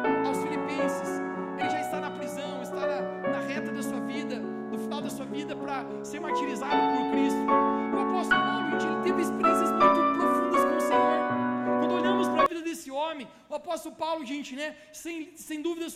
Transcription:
grand piano
0.04 A1 A4
0.32 F#3
0.55 C#4
0.79 F#3 C#5
1.06 F#4
1.35 F#3
1.61 B1 F#5
1.93 F#3
2.19 D4
2.44 F#3
2.72 F#4
2.82 D5
2.98 F#3
3.24 C#2 C#5
3.56 A3
3.84 C#4
4.14 A3
4.43 F#4
4.72 A3
5.01 C#2
5.31 G#3
5.60 C#4
5.89 G#3
6.18 F4
6.29 B4 B5
6.46 G#3
6.70 F#2 A4 F#5 A5
7.12 A3 C#4 F#4
7.48 A3 C#4 F#4 C#5 A5 C#6
7.92 A3 C#4 F#4
8.31 C#2 F#5 C#6 F#6
8.72 A3 C#4 F#4
9.08 A3 C#4 F#4
9.43 A3 C#4 F#4 E5 E6
9.80 F#2 D5 B5 D6
10.20 B3 D4 F#4
10.54 B3 D4 F#4 C#5 C#6
10.91 B3 D4 F#4 B4 F#5 B5
11.30 B2
11.66 B3 D4 F#4
12.04 B3 D4 F#4
12.39 B3 D4 F#4 C#5 C#6

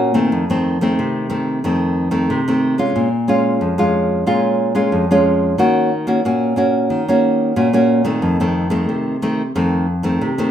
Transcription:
nylon-string guitar
Already playing: A#2 A#3 C#4 F#4
0.14 D#3 A3 C4
0.32 F2
0.50 D#3 A3 C4
0.81 D#3 A3 C4
0.99 C3
1.30 D#3 A3 C4
1.64 F2 D#3 A3 C4
2.11 D#3 A3 C4
2.30 C3
2.48 D#3 A3 C4
2.78 G#3 C#4 F4
2.96 A#2
3.28 G#3 C#4 F4
3.61 F2
3.78 G#3 C#4 F4
4.26 A#2 G#3 C#4 F4
4.75 G#3 C#4 F4
4.92 F2
5.11 G#3 C#4 F4
5.58 D#3 A#3 C#4 F#4
6.07 A#3 C#4 F#4
6.25 A#2 A#3 C#4 F#4
6.56 A#3 C#4 F#4
6.90 D#3
7.08 A#3 C#4 F#4
7.56 A#2 A#3 C#4 F#4
7.73 A#3 C#4 F#4
8.05 D#3 A3 C4
8.22 F2
8.40 D#3 A3 C4
8.70 D#3 A3 C4
8.89 C3
9.22 D#3 A3 C4
9.55 F2 D#3 A3 C4
10.03 D#3 A3 C4
10.21 C3
10.38 D#3 A3 C4

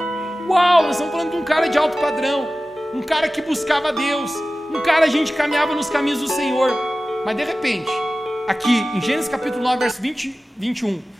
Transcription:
handbells
Already playing: G#3 E4
0.00 B4 E5 B5
0.40 E4
0.79 G#4 B4 G#5
1.19 B4
1.58 F#4 A4 F#5
1.97 A4 D5 A5
2.37 D5
2.77 A4
3.16 D5
3.56 A4
3.97 E4 G#5 D6
4.35 G#4
4.74 B4 E5 C#6
5.13 G#4
5.51 B4 E5 B5
5.91 G#4
6.29 F#4 C#5 A5
6.68 A4 F#5 C#6
7.08 A4
7.48 A4
7.87 A4 F#5 C#6
8.26 A4
8.64 D4 F#5 D6
9.02 A4
9.42 B4
9.81 A4 A5 F#6

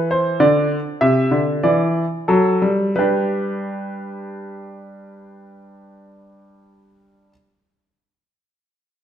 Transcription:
grand piano
Already playing: E3
0.11 C5
0.40 D3 D5
1.01 C3 E5
1.31 D3
1.63 E3 D5
2.28 F#3 A4
2.62 G3
2.96 G3 D4 G4 B4

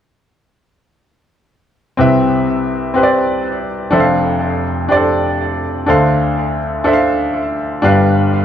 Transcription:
grand piano
1.97 C2 C3 C4 G4 B4 E5
2.94 C4 G4 B4 C5
3.03 D5
3.91 F1 F2 D4 A4 C5 E5
4.00 F5
4.89 D4 G4 C5 D5
4.96 A4
5.86 D2 D3 D4 A4 C5 F5
6.84 D4 A4 C5 E5
6.93 F5
7.82 G1 G2 D4 G4 B4 F5

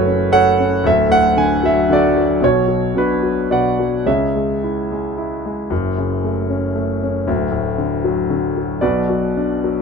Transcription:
grand piano
Already playing: F#1 F#2 C#3 A3 F#4 A4 B4 C#5
0.07 C#4
0.32 A3 A4 C#5 F#5
0.60 C#4
0.84 D1 D2 A4 E5
1.10 A2 F#5
1.37 D3 G#5
1.63 F#3 E5
1.89 D3 F#4 A4 D5
2.17 F#3
2.41 B1 B2 F#4 C#5
2.68 F#3
2.95 B2 D4 F#4 B4
3.23 F#3
3.51 B2 B4 D5 F#5
3.79 F#3
4.06 C#2 C#3 G#4 C#5 E5
4.36 G#3
4.64 E4
4.92 G#3
5.17 E4
5.46 G#3
5.70 F#1 F#2
5.98 C#3
6.24 A3
6.50 C#4
6.75 A3
7.03 C#4
7.27 D1 D2
7.51 A2
7.78 D3
8.04 F#3
8.30 D3
8.57 F#3
8.81 B1 B2 F#4 B4 D5
9.10 F#3
9.37 D4
9.64 F#3

